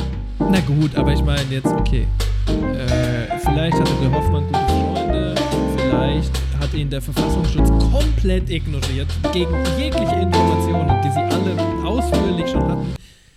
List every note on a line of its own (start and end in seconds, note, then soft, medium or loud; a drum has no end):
0.13 0.52 G1 medium
0.13 brush sweep soft
0.40 0.53 E3 medium
0.40 0.53 G3 medium
0.40 0.54 A#3 medium
0.40 0.54 D4 medium
0.55 0.93 B1 medium
0.55 snare medium
0.55 hi-hat pedal medium
0.81 snare soft
0.96 1.35 C2 medium
0.96 1.21 E3 medium
0.96 1.21 G3 medium
0.96 1.21 A#3 soft
0.96 1.21 D4 medium
0.96 brush sweep soft
1.36 1.76 A#1 medium
1.36 snare medium
1.36 hi-hat pedal medium
1.64 1.77 E3 medium
1.64 1.78 G3 medium
1.64 1.78 A#3 medium
1.64 1.78 D4 medium
1.78 2.57 G1 medium
1.78 brush sweep soft
2.20 snare medium
2.20 hi-hat pedal medium
2.47 2.61 D#3 medium
2.47 2.61 G3 soft
2.47 2.61 A3 soft
2.47 2.61 D#4 medium
2.47 snare soft
2.60 3.26 F1 medium
2.60 2.69 C4 medium
2.60 2.68 C5 medium
2.60 brush sweep soft
2.88 3.33 D#5 medium
2.88 kick medium
2.88 ride medium
2.92 3.29 D#4 medium
3.03 hi-hat pedal soft
3.29 3.36 F4 medium
3.29 3.35 F5 medium
3.29 muted upright bass stroke soft
3.43 4.23 C2 medium
3.43 3.52 G5 medium
3.43 brush sweep soft
3.48 3.54 G4 medium
3.72 4.25 D#3 medium
3.72 4.25 F3 medium
3.72 4.25 G3 medium
3.72 4.25 C4 medium
3.72 4.11 A#4 medium
3.72 4.10 A#5 medium
3.85 snare medium
3.85 hi-hat pedal medium
4.13 4.52 A4 medium
4.13 4.51 A5 medium
4.25 4.64 F2 medium
4.25 brush sweep soft
4.53 4.93 G4 medium
4.53 4.97 G5 medium
4.53 snare soft
4.67 5.06 E2 medium
4.67 5.31 D#3 soft
4.67 5.31 G3 soft
4.67 5.32 A3 medium
4.67 5.32 C4 medium
4.67 snare medium
4.67 hi-hat pedal soft
4.95 5.10 F4 medium
4.95 5.09 F5 medium
4.95 snare soft
5.08 5.88 C2 medium
5.08 5.36 D#4 medium
5.08 5.38 D#5 medium
5.08 brush sweep soft
5.36 5.77 D4 medium
5.36 5.75 D5 medium
5.36 snare medium
5.36 ride medium
5.51 5.76 D#3 medium
5.51 5.76 G3 soft
5.51 5.76 A3 medium
5.51 5.76 C4 medium
5.51 hi-hat pedal medium
5.78 6.18 C4 soft
5.78 6.16 C5 medium
5.78 snare soft
5.91 6.71 C2 medium
5.91 6.16 E3 medium
5.91 6.17 G3 soft
5.91 6.17 A#3 medium
5.91 6.17 D4 medium
5.91 brush sweep soft
6.34 snare medium
6.34 hi-hat pedal medium
6.61 snare soft
6.74 7.26 G1 medium
6.74 brush sweep soft
7.16 7.41 E3 medium
7.16 7.41 G3 medium
7.16 7.41 A#3 medium
7.16 7.41 D4 medium
7.16 snare medium
7.16 hi-hat pedal medium
7.29 7.43 C2 medium
7.43 7.57 A#1 medium
7.43 snare soft
7.58 8.37 A1 medium
7.58 7.82 E3 medium
7.58 7.83 G3 medium
7.58 7.83 A3 medium
7.58 7.83 C#4 medium
7.58 brush sweep soft
8.00 snare medium
8.00 hi-hat pedal medium
8.40 9.19 E1 medium
8.40 brush sweep soft
8.82 snare medium
8.82 hi-hat pedal medium
9.09 snare soft
9.23 9.88 D2 medium
9.23 9.29 D4 medium
9.23 9.29 D5 medium
9.23 brush sweep medium
9.23 snare soft
9.40 9.50 B4 medium
9.50 9.91 C4 medium
9.50 9.94 C5 medium
9.50 kick medium
9.64 snare medium
9.64 hi-hat pedal medium
9.91 10.05 C2 medium
9.91 10.07 E4 medium
9.91 10.06 E5 medium
9.91 snare soft
10.06 10.85 F2 medium
10.06 10.33 F4 medium
10.06 10.35 F5 medium
10.06 brush sweep soft
10.32 10.86 F3 medium
10.32 10.87 A3 medium
10.32 10.87 C4 medium
10.32 10.87 E4 medium
10.32 10.72 A4 medium
10.32 10.76 A5 loud
10.32 snare medium
10.32 ride medium
10.46 hi-hat pedal medium
10.74 10.89 F4 medium
10.74 10.88 F5 medium
10.89 11.68 G2 medium
10.89 11.15 G4 medium
10.89 11.17 G5 medium
10.89 brush sweep medium
11.16 11.55 F4 medium
11.16 11.59 F5 medium
11.30 11.94 F3 medium
11.30 11.94 A3 soft
11.30 11.94 B3 soft
11.30 11.94 D4 medium
11.30 snare medium
11.30 hi-hat pedal soft
11.57 11.97 E4 medium
11.57 12.00 E5 medium
11.57 snare soft
11.71 12.23 D2 medium
11.71 brush sweep soft
11.98 12.06 F4 medium
11.98 12.03 F5 medium
12.12 12.37 F3 medium
12.12 12.37 A3 medium
12.12 12.38 B3 medium
12.12 12.21 D4 medium
12.12 12.38 F4 medium
12.12 12.19 D5 medium
12.12 snare medium
12.12 hi-hat pedal medium
12.26 12.39 F2 medium
12.40 12.53 D2 medium
12.40 12.93 C4 medium
12.40 12.92 C5 medium
12.54 12.96 C2 medium
12.54 12.79 E3 medium
12.54 12.79 G3 medium
12.54 12.79 A#3 medium
12.54 12.79 D4 medium
12.54 brush sweep soft